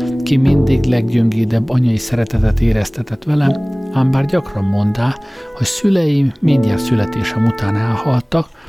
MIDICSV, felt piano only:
0, 0, Header, 1, 2, 480
1, 0, Start_track
1, 0, Key_signature, 3, "minor"
1, 0, Tempo, 750000
1, 298, Time_signature, 4, 2, 24, 8
1, 5243, End_track
2, 0, Start_track
2, 0, Title_t, "Felt piano"
2, 0, Program_c, 0, 0
2, 0, Control_c, 0, 64, 127
2, 0, Note_on_c, 0, 47, 66
2, 0, Note_on_c, 0, 59, 58
2, 0, Note_on_c, 0, 63, 59
2, 0, Note_on_c, 0, 64, 57
2, 0, Note_on_c, 0, 66, 57
2, 0, Note_on_c, 0, 71, 66
2, 288, Note_on_c, 0, 54, 83
2, 294, Note_off_c, 0, 64, 0
2, 295, Note_off_c, 0, 47, 0
2, 295, Note_on_c, 0, 61, 69
2, 297, Note_off_c, 0, 59, 0
2, 298, Note_off_c, 0, 63, 0
2, 301, Note_off_c, 0, 66, 0
2, 304, Note_off_c, 0, 71, 0
2, 304, Note_on_c, 0, 64, 77
2, 305, Control_c, 0, 64, 0
2, 313, Note_on_c, 0, 68, 72
2, 321, Note_on_c, 0, 69, 86
2, 406, Control_c, 0, 64, 127
2, 2186, Note_off_c, 0, 54, 0
2, 2191, Note_off_c, 0, 61, 0
2, 2195, Note_off_c, 0, 64, 0
2, 2196, Note_on_c, 0, 54, 58
2, 2200, Note_off_c, 0, 68, 0
2, 2203, Note_on_c, 0, 61, 53
2, 2204, Note_off_c, 0, 69, 0
2, 2214, Note_on_c, 0, 68, 55
2, 2221, Note_on_c, 0, 57, 52
2, 2227, Control_c, 0, 64, 0
2, 2230, Note_on_c, 0, 76, 63
2, 2342, Control_c, 0, 64, 127
2, 4101, Note_off_c, 0, 54, 0
2, 4105, Note_off_c, 0, 61, 0
2, 4110, Note_off_c, 0, 68, 0
2, 4113, Note_off_c, 0, 57, 0
2, 4118, Note_off_c, 0, 76, 0
2, 4123, Note_on_c, 0, 47, 63
2, 4134, Note_on_c, 0, 59, 54
2, 4140, Note_on_c, 0, 64, 49
2, 4146, Control_c, 0, 64, 0
2, 4151, Note_on_c, 0, 69, 60
2, 4159, Note_on_c, 0, 73, 75
2, 4277, Control_c, 0, 64, 127
2, 5243, Note_off_c, 0, 47, 0
2, 5243, Note_off_c, 0, 59, 0
2, 5243, Note_off_c, 0, 64, 0
2, 5243, Note_off_c, 0, 69, 0
2, 5243, Note_off_c, 0, 73, 0
2, 5243, End_track
0, 0, End_of_file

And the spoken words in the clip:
ki mindig leggyöngédebb anyai szeretetet éreztetett velem, ám bár gyakran mondá, hogy szüleim mindjárt születésem után elhaltak,